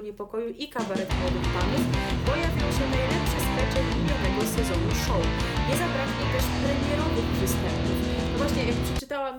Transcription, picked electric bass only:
1.11 1.26 E1 medium
1.28 1.43 E1 medium
1.45 1.59 A#1 medium
1.61 1.75 G1 medium
1.76 1.91 E1 medium
1.94 2.09 C2 medium
2.10 2.25 E1 medium
2.27 2.42 A#1 loud
2.44 2.58 E1 medium
2.60 2.75 E1 medium
2.76 2.91 F1 loud
2.93 3.08 A1 medium
3.09 3.24 D2 medium
3.26 3.41 E1 medium
3.43 3.58 C2 medium
3.60 3.74 A1 medium
3.76 3.91 A1 loud
3.92 4.07 A1 medium
4.08 4.24 D#2 loud
4.24 4.40 C2 medium
4.41 4.56 A1 medium
4.58 4.73 F2 medium
4.74 4.89 A1 medium
4.91 5.06 D#2 loud
5.08 5.23 A1 medium
5.24 5.39 A1 medium
5.40 5.55 A#1 loud
5.57 5.71 D2 medium
5.72 6.18 A#1 medium
6.22 6.38 A1 medium
6.39 8.98 E1 medium

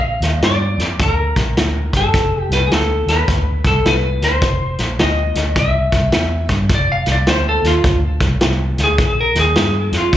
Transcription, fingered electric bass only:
0.00 0.18 A#1 medium
0.20 0.40 D#2 medium
0.42 0.75 G2 medium
0.78 0.97 F2 medium
0.99 1.32 D2 medium
1.36 1.55 A#1 medium
1.56 1.89 D2 medium
1.93 2.12 G1 medium
2.14 2.46 F1 medium
2.49 2.68 C2 medium
2.70 3.03 D2 medium
3.06 3.25 D#2 medium
3.28 3.61 D2 medium
3.65 3.83 C2 medium
3.85 4.18 C2 medium
4.22 4.40 D2 medium
4.42 4.75 F1 medium
4.79 4.97 A#1 medium
4.99 5.32 D2 medium
5.35 5.54 D2 medium
5.55 5.89 C2 medium
5.92 6.11 C2 medium
6.13 6.46 E2 medium
6.49 6.68 G2 medium
6.69 7.03 F1 medium
7.07 7.25 C2 medium
7.27 7.60 D2 medium
7.63 7.82 D#2 medium
7.84 8.17 D2 medium
8.21 8.39 C2 medium
8.41 8.74 C2 medium
8.78 8.97 D2 medium
8.98 9.32 A#1 medium
9.35 9.54 D#2 medium
9.56 9.89 G2 medium
9.92 10.11 F2 medium
10.13 10.16 D2 medium

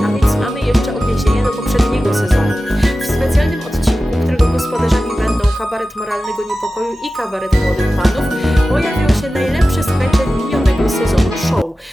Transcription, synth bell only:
0.00 0.24 C#6 medium
0.23 1.00 D#6 medium
1.01 1.28 D#6 medium
1.27 1.45 C#6 medium
1.44 1.62 D#6 loud
1.62 1.80 C#6 medium
1.79 2.12 D#6 medium
2.15 2.32 F#6 loud
2.32 2.48 G#6 loud
2.50 2.67 F#6 medium
2.66 2.84 G#6 medium
2.84 3.02 B6 loud
3.01 3.49 G#6 loud
4.41 4.48 D#6 loud
4.59 4.76 E6 loud
4.75 4.93 B5 medium
4.92 5.10 D#6 loud
5.10 5.27 C#6 medium
5.28 5.76 D#6 loud
5.98 6.10 D#6 medium
6.11 6.23 C#6 medium
6.24 6.50 A#5 medium
6.50 6.62 B5 medium
6.63 6.75 A#5 medium
6.76 7.16 A#5 medium
7.15 7.51 D#6 medium
7.54 7.78 B6 loud
7.79 7.99 G#6 loud
8.00 8.06 F6 medium
8.05 8.29 F#6 loud
8.31 9.39 F#6 medium
9.36 9.62 G#6 loud
9.61 9.86 E6 loud
9.88 10.14 D#6 medium
10.13 11.40 C#6 medium

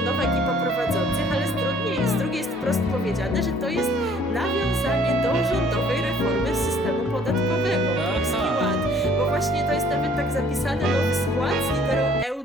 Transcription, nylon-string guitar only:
0.00 0.19 B2 medium
0.00 0.20 A3 medium
0.00 0.20 C#4 medium
0.00 0.20 D#4 medium
0.22 1.08 C#3 medium
0.22 0.65 F3 medium
0.22 0.66 C4 medium
0.22 0.66 D#4 medium
0.87 1.50 F3 medium
0.87 1.51 D#4 medium
1.10 1.96 G#2 medium
1.53 1.94 F3 medium
1.53 1.94 D#4 medium
1.97 2.83 B2 medium
1.97 2.60 F#3 medium
1.97 2.60 A3 medium
1.97 2.60 D#4 medium
2.65 3.27 F#3 medium
2.65 3.27 A3 medium
2.65 3.28 D#4 medium
2.87 3.72 F#2 medium
3.31 3.71 F#3 medium
3.31 3.72 A3 medium
3.31 3.72 D#4 medium
3.75 4.61 E3 medium
3.75 4.03 B3 medium
3.75 4.03 C#4 medium
3.75 4.04 G#4 medium
4.18 4.62 B3 medium
4.18 4.63 C#4 medium
4.18 4.63 G#4 medium
4.63 5.49 B2 medium
4.86 5.04 B3 medium
4.86 5.04 C#4 medium
4.86 5.04 G#4 medium
5.07 5.35 B3 medium
5.07 5.36 C#4 medium
5.07 5.36 G#4 medium
5.51 6.37 A#2 medium
5.51 5.64 E3 medium
5.51 5.65 G#3 medium
5.51 5.65 C#4 medium
5.74 6.14 E3 medium
5.74 6.14 G#3 medium
5.74 6.15 C#4 medium
6.18 6.81 G3 medium
6.18 6.81 B3 medium
6.18 6.81 C#4 medium
6.40 7.26 A2 medium
6.84 7.26 G3 medium
6.84 7.26 B3 medium
6.84 7.26 C#4 medium
7.26 8.13 G#2 medium
7.26 7.68 F#3 medium
7.26 7.68 B3 medium
7.26 7.68 D#4 medium
7.72 8.57 F#3 medium
7.72 8.57 B3 medium
7.72 8.57 D#4 medium
8.16 9.02 D#3 medium
8.60 8.88 F#3 medium
8.60 8.89 B3 medium
8.60 8.89 D#4 medium
9.04 9.90 G3 medium
9.04 9.67 B3 medium
9.04 9.67 F4 medium
9.04 9.67 A4 medium
9.70 10.33 B3 medium
9.70 10.33 F4 medium
9.70 10.34 A4 medium
9.93 10.79 D3 medium
10.37 10.67 B3 medium
10.37 10.67 F4 medium
10.37 10.67 A4 medium
10.81 11.67 F#3 medium
10.81 11.22 B3 medium
10.81 11.22 E4 medium
10.81 11.22 A4 medium
11.26 11.88 B3 medium
11.26 11.89 E4 medium
11.26 11.89 A4 medium
11.69 12.23 C#3 medium
11.92 12.10 B3 medium
11.92 12.10 E4 medium
11.92 12.11 A4 medium
12.14 12.23 B3 medium
12.14 12.23 E4 medium
12.14 12.23 A4 medium

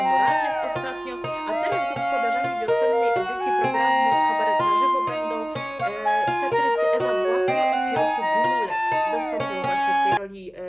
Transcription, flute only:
0.04 0.72 A#5 loud
1.49 1.93 F5 medium
1.97 2.64 F5 medium
2.69 2.94 D#5 medium
2.93 3.24 F5 loud
3.25 3.42 F#5 medium
3.41 3.72 G#5 medium
3.73 4.62 A#5 loud
4.61 5.08 C6 loud
5.81 5.87 F5 medium
6.05 6.49 G#5 loud
6.53 6.75 A#5 loud
6.77 6.99 D#5 loud
7.00 7.26 D#5 medium
7.25 7.51 C#5 medium
7.50 7.74 D#5 medium
7.73 7.99 F#5 medium
7.97 8.21 G#5 medium
8.21 8.65 A#5 loud
8.69 9.36 A5 medium
9.66 10.18 G#5 loud

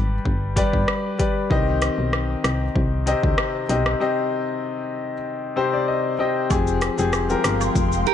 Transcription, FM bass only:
0.00 0.20 G#1 medium
0.25 0.65 G1 loud
0.73 0.85 G1 medium
1.51 1.90 C2 loud
1.98 2.36 B1 medium
2.44 2.70 C2 medium
2.76 3.15 C2 loud
3.23 3.36 D2 medium
3.69 3.95 B1 loud
6.51 6.90 F1 loud
6.99 7.36 F1 medium
7.44 7.70 G1 loud
7.76 8.14 F1 loud

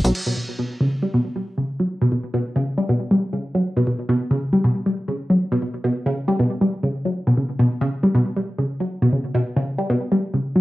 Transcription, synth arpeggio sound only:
0.04 0.10 F#3 medium
0.26 0.32 B2 medium
0.37 0.46 B2 medium
0.59 0.65 B2 loud
0.81 0.87 C#3 loud
1.02 1.09 G3 medium
1.14 1.20 B2 loud
1.36 1.45 G3 medium
1.58 1.64 C#3 medium
1.80 1.85 F#3 medium
2.02 2.07 B2 loud
2.12 2.22 B2 medium
2.34 2.40 B2 loud
2.56 2.62 C#3 loud
2.78 2.84 G3 medium
2.89 2.95 B2 medium
3.11 3.20 G3 medium
3.33 3.39 C#3 medium
3.55 3.61 F#3 medium
3.77 3.82 B2 loud
3.87 3.97 B2 medium
4.09 4.15 B2 loud
4.31 4.37 C#3 loud
4.53 4.59 G3 medium
4.64 4.70 B2 medium
4.86 4.95 G3 medium
5.08 5.14 C#3 medium
5.30 5.36 F#3 medium
5.52 5.58 B2 loud
5.62 5.72 B2 medium
5.84 5.91 B2 loud
6.06 6.13 C#3 loud
6.28 6.34 G3 medium
6.39 6.45 B2 loud
6.61 6.70 G3 medium
6.83 6.89 C#3 medium
7.05 7.11 F#3 medium
7.27 7.33 B2 loud
7.37 7.41 C#3 medium
7.59 7.66 B2 loud
7.81 7.88 C#3 loud
8.03 8.10 G3 medium
8.15 8.20 B2 loud
8.36 8.45 G3 medium
8.58 8.64 C#3 medium
8.80 8.86 F#3 medium
9.02 9.08 B2 loud
9.13 9.17 C#3 medium
9.35 9.41 B2 loud
9.57 9.63 C#3 loud
9.78 9.85 G3 medium
9.90 9.96 B2 loud
10.12 10.20 G3 medium
10.34 10.39 C#3 medium
10.56 10.60 F#3 medium

